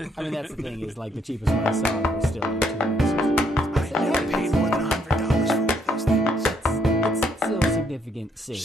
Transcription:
1.47 1.65 A2 medium
1.47 1.66 E3 medium
1.47 1.66 A3 medium
1.47 1.66 C#4 loud
1.47 1.65 E4 medium
1.47 cajon bass medium
1.66 1.85 A3 medium
1.66 1.85 C#4 medium
1.66 1.84 E4 medium
1.85 2.23 E3 medium
1.85 2.23 A3 medium
1.85 2.23 C#4 medium
1.85 2.24 E4 medium
1.85 cajon slap loud
1.85 clap loud
2.04 cajon bass medium
2.04 cajon slap soft
2.24 muted nylon-string guitar stroke medium
2.24 cajon bass loud
2.42 2.81 A3 medium
2.42 2.80 C#4 medium
2.42 2.80 E4 medium
2.42 cajon slap soft
2.62 cajon slap loud
2.62 clap loud
2.81 3.00 A3 soft
2.81 3.00 C#4 medium
2.81 2.99 E4 medium
3.00 3.18 G2 medium
3.00 3.18 D3 loud
3.00 3.19 F3 medium
3.00 3.19 A#3 medium
3.00 3.19 D4 medium
3.00 3.18 G4 loud
3.00 cajon bass loud
3.20 3.37 F3 medium
3.20 3.38 A#3 medium
3.20 3.38 D4 medium
3.20 3.38 G4 medium
3.38 3.76 F3 medium
3.38 3.76 A#3 medium
3.38 3.76 D4 medium
3.38 3.77 G4 medium
3.38 cajon slap loud
3.38 clap medium
3.57 cajon bass medium
3.76 muted nylon-string guitar stroke medium
3.76 cajon bass loud
3.95 4.34 F3 medium
3.95 4.34 A#3 medium
3.95 4.34 D4 medium
3.95 4.33 G4 medium
3.95 cajon slap soft
4.15 cajon slap loud
4.15 clap loud
4.34 4.53 F3 medium
4.34 4.53 A#3 medium
4.34 4.53 D4 medium
4.34 4.52 G4 medium
4.53 4.71 A2 medium
4.53 4.72 E3 medium
4.53 4.72 A3 medium
4.53 4.72 C#4 medium
4.53 4.71 E4 medium
4.53 cajon bass medium
4.72 4.91 A3 medium
4.72 4.91 C#4 medium
4.72 4.91 E4 medium
4.72 cajon slap soft
4.91 muted nylon-string guitar stroke medium
4.91 cajon slap loud
4.91 clap loud
5.11 5.30 A3 soft
5.11 5.30 C#4 medium
5.11 5.29 E4 medium
5.11 cajon bass medium
5.30 5.49 A2 medium
5.30 5.49 E3 medium
5.30 5.49 A3 medium
5.30 5.49 C#4 loud
5.30 5.48 E4 loud
5.30 cajon bass loud
5.50 5.69 A3 soft
5.50 5.68 C#4 medium
5.50 5.68 E4 medium
5.69 muted nylon-string guitar stroke medium
5.69 cajon slap loud
5.69 clap loud
5.88 6.07 A3 soft
5.88 6.07 C#4 medium
5.88 6.06 E4 medium
5.88 clap medium
6.07 6.26 A2 medium
6.07 6.26 E3 medium
6.07 6.26 A3 medium
6.07 6.26 C#4 medium
6.07 6.26 E4 loud
6.07 cajon bass medium
6.27 6.45 A3 medium
6.27 6.45 C#4 medium
6.27 6.45 E4 medium
6.46 muted nylon-string guitar stroke medium
6.46 cajon slap loud
6.46 clap loud
6.65 6.84 A3 medium
6.65 6.84 C#4 medium
6.65 6.84 E4 medium
6.65 cajon bass medium
6.65 cajon slap soft
6.84 7.03 A2 medium
6.84 7.03 E3 medium
6.84 7.03 A3 loud
6.84 7.03 C#4 medium
6.84 7.02 E4 loud
6.84 cajon bass loud
7.04 7.22 A3 soft
7.04 7.23 C#4 medium
7.04 7.22 E4 medium
7.04 cajon slap soft
7.23 muted nylon-string guitar stroke medium
7.23 cajon slap loud
7.23 clap medium
7.42 7.61 A3 soft
7.42 7.61 C#4 medium
7.42 7.61 E4 medium
7.61 7.77 A2 medium
7.61 7.77 E3 medium
7.61 7.77 A3 medium
7.61 7.78 C#4 medium
7.61 7.78 E4 loud
7.61 cajon bass medium
7.61 clap loud

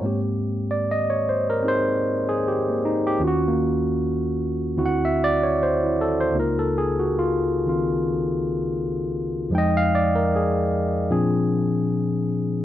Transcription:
0.00 3.19 G#2 soft
0.00 3.20 G#3 soft
0.00 2.68 A#3 soft
0.00 0.19 C#5 soft
0.05 1.62 C4 soft
0.05 2.47 G4 soft
0.71 0.83 D5 medium
0.91 1.13 D#5 medium
1.10 1.36 C#5 medium
1.29 1.45 C5 medium
1.50 1.62 A#4 medium
1.63 3.21 C4 soft
1.63 2.84 D#4 soft
1.63 2.27 G#4 soft
1.68 2.27 C5 medium
2.29 2.42 G#4 medium
2.48 2.71 G4 medium
2.70 2.95 A#3 soft
2.85 3.03 D#4 medium
3.07 3.20 G4 medium
3.19 4.77 D#2 medium
3.19 4.78 D#3 soft
3.19 4.79 C#4 soft
3.19 4.79 F4 soft
3.24 3.26 F#4 medium
3.24 3.50 F#4 medium
3.48 3.63 A#3 medium
4.77 6.35 D2 soft
4.77 6.35 D3 soft
4.77 6.35 C4 soft
4.77 5.83 E4 soft
4.77 6.36 F#4 medium
4.86 5.08 F#5 medium
5.05 5.30 E5 medium
5.24 5.40 D5 medium
5.43 5.56 C#5 medium
5.63 5.85 C5 medium
5.84 6.09 E4 soft
6.01 6.18 A4 medium
6.21 6.34 C5 medium
6.32 9.50 C#2 medium
6.32 9.50 C#3 soft
6.32 9.51 A#3 soft
6.32 9.52 D#4 soft
6.37 7.18 F4 soft
6.37 6.63 A#4 medium
6.59 6.86 A4 medium
6.78 6.96 G#4 medium
6.99 7.13 F#4 medium
7.19 7.49 F4 medium
7.66 9.51 D#3 soft
7.66 9.52 C4 soft
7.66 9.53 F4 soft
9.50 11.09 F2 medium
9.50 11.10 F3 medium
9.50 11.10 G#3 medium
9.54 11.11 D#4 soft
9.54 9.81 D#5 medium
9.54 11.12 G5 medium
9.77 10.03 F5 medium
9.95 10.12 D5 medium
10.15 10.29 A#4 medium
10.36 11.09 G#4 medium
11.10 12.64 A#2 medium
11.10 12.64 F3 medium
11.10 12.64 C4 medium
11.10 12.64 D4 soft
11.10 12.64 G#4 medium

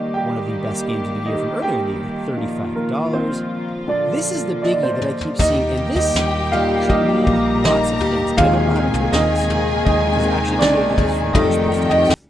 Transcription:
0.00 0.85 D#3 soft
0.00 3.84 D#3 medium
0.00 0.86 G3 soft
0.00 2.35 G3 medium
0.00 0.86 A#3 soft
0.00 3.83 A#3 medium
0.00 0.14 D#4 soft
0.00 2.35 G4 medium
0.00 0.16 D#5 medium
0.14 0.86 G4 medium
0.14 0.85 G5 medium
1.26 1.62 D#4 medium
1.26 1.64 D#5 medium
1.62 2.34 G4 medium
1.62 2.33 G5 medium
2.37 3.45 A#2 soft
2.37 3.46 F3 soft
2.37 5.36 F3 medium
2.37 3.46 D#4 soft
2.37 5.36 F4 medium
2.75 3.11 A#3 soft
2.75 3.14 A#4 medium
3.14 3.84 C4 medium
3.14 3.84 C5 medium
3.88 4.38 A#2 soft
3.88 5.38 D3 medium
3.88 4.38 F3 soft
3.88 5.38 A#3 medium
3.88 4.38 D4 medium
3.88 4.60 D5 medium
4.62 5.35 D4 soft
4.62 4.72 D5 medium
4.62 4.73 D#5 medium
4.62 snare soft
4.73 4.83 D5 medium
4.83 4.92 C5 medium
4.93 5.02 D5 medium
5.01 mid tom medium
5.21 floor tom medium
5.39 5.92 D#2 loud
5.39 11.31 A#2 medium
5.39 8.38 D#3 medium
5.39 8.36 G3 medium
5.39 8.36 A#3 medium
5.39 5.93 D#4 medium
5.39 7.23 G4 medium
5.39 6.51 G4 medium
5.39 8.36 G4 medium
5.39 5.94 D#5 medium
5.39 7.23 G5 medium
5.39 kick loud
5.39 floor tom medium
5.39 crash medium
5.77 7.63 A#3 medium
5.95 6.13 D#2 medium
5.95 6.49 D#4 medium
5.95 6.48 D#5 medium
5.95 floor tom medium
6.15 7.23 D#2 medium
6.15 7.27 D#4 medium
6.15 snare loud
6.52 8.35 G3 medium
6.52 8.35 A#3 soft
6.52 6.91 D#4 medium
6.52 6.88 F4 medium
6.52 8.00 G4 medium
6.52 6.90 F5 medium
6.52 floor tom medium
6.89 8.46 G3 medium
6.89 7.61 D#4 medium
6.89 7.63 D#5 medium
6.89 kick medium
7.27 8.01 A#1 medium
7.27 9.12 D#4 medium
7.27 8.37 A#4 medium
7.27 8.37 A#5 medium
7.27 kick medium
7.64 8.46 A#3 medium
7.64 8.17 D#4 medium
7.64 8.16 D#5 medium
7.64 snare loud
8.00 8.36 D2 medium
8.00 8.39 G4 medium
8.00 floor tom medium
8.37 8.90 D#2 loud
8.37 12.14 C3 medium
8.37 12.14 D#3 medium
8.37 11.38 D#3 medium
8.37 11.31 G#3 medium
8.37 11.31 C4 soft
8.37 9.13 D#4 medium
8.37 9.09 F4 medium
8.37 11.31 G#4 medium
8.37 9.49 G#4 medium
8.37 9.15 F5 medium
8.37 11.31 G#5 medium
8.37 kick medium
8.37 floor tom loud
8.76 10.60 C4 medium
8.94 9.11 C2 medium
8.94 floor tom medium
9.12 9.83 D#2 medium
9.12 10.23 D#4 medium
9.12 9.84 D#4 medium
9.12 9.84 D#5 medium
9.12 snare loud
9.50 10.97 G#4 medium
9.50 floor tom medium
9.85 10.61 D#2 medium
9.85 11.35 G#3 medium
9.85 10.57 D#4 medium
9.85 10.56 D#5 medium
9.85 kick medium
10.24 12.09 D#4 medium
10.59 10.95 C2 medium
10.59 11.71 C4 medium
10.59 11.31 D4 medium
10.59 11.36 D5 loud
10.59 snare loud
10.98 11.32 D#2 medium
10.98 11.35 G#4 medium
10.98 kick medium
10.98 floor tom medium
11.33 11.86 F2 loud
11.33 12.14 F3 medium
11.33 12.14 G3 medium
11.33 12.14 A3 medium
11.33 12.14 A3 soft
11.33 11.87 D#4 medium
11.33 12.14 G4 medium
11.33 12.14 A4 medium
11.33 11.86 D#5 medium
11.33 12.14 G5 loud
11.33 kick loud
11.33 floor tom medium
11.72 12.14 C4 medium
11.89 12.08 F2 medium
11.89 12.14 D#4 medium
11.89 12.14 D#5 medium
11.89 floor tom medium
12.09 12.14 F2 medium
12.09 12.14 D#4 medium
12.09 snare loud

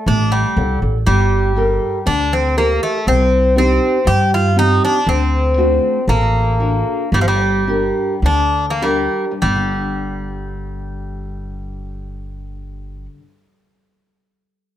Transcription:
0.06 0.42 A1 medium
0.06 0.55 A3 medium
0.06 0.33 D4 medium
0.32 0.78 G3 medium
0.57 0.79 C2 medium
0.57 0.97 A4 soft
0.57 0.97 D5 soft
0.57 0.97 F#5 soft
0.82 1.04 A1 medium
1.07 1.77 G1 loud
1.07 2.10 G3 medium
1.07 1.55 G3 medium
1.56 1.97 G4 soft
1.56 1.97 A4 soft
1.56 1.97 A#4 medium
2.06 2.77 D2 medium
2.06 2.55 D3 medium
2.06 2.33 D4 loud
2.33 2.57 C4 medium
2.57 2.81 A#3 medium
2.57 2.97 G4 soft
2.57 2.97 A4 soft
2.57 2.97 A#4 medium
2.83 3.06 A3 medium
3.06 3.77 C2 medium
3.06 3.55 C3 medium
3.06 3.54 C4 loud
3.56 3.96 C4 soft
3.56 4.09 C4 medium
3.56 3.96 D#4 soft
3.56 3.97 G4 medium
4.05 4.77 G2 medium
4.05 4.55 G3 medium
4.05 4.30 G4 loud
4.34 4.56 F4 medium
4.56 4.96 C4 medium
4.56 4.97 D#4 soft
4.56 4.84 D#4 loud
4.56 4.97 G4 medium
4.85 5.07 D4 loud
5.06 5.77 D2 medium
5.06 5.55 D3 medium
5.06 6.05 C4 medium
5.57 5.98 A3 medium
5.57 5.98 D4 soft
5.57 5.98 F#4 medium
6.08 6.81 A1 loud
6.08 7.09 A#3 medium
6.08 6.58 A4 medium
6.60 7.02 D4 soft
6.60 7.03 F#4 medium
6.60 7.02 A4 medium
7.12 7.89 G1 loud
7.12 7.66 G3 medium
7.12 7.20 G3 medium
7.21 7.27 F3 medium
7.28 8.19 G3 medium
7.67 8.12 D4 soft
7.67 8.13 G4 soft
7.67 8.13 A#4 medium
8.22 9.06 D2 medium
8.22 8.80 D3 medium
8.22 8.65 D4 medium
8.70 8.84 A#3 medium
8.81 9.24 G3 medium
8.81 9.30 D4 soft
8.81 9.30 G4 soft
8.81 9.31 A#4 medium
9.31 12.95 G2 soft
9.42 13.06 G1 medium
9.42 13.05 G3 medium
9.55 13.19 D3 medium

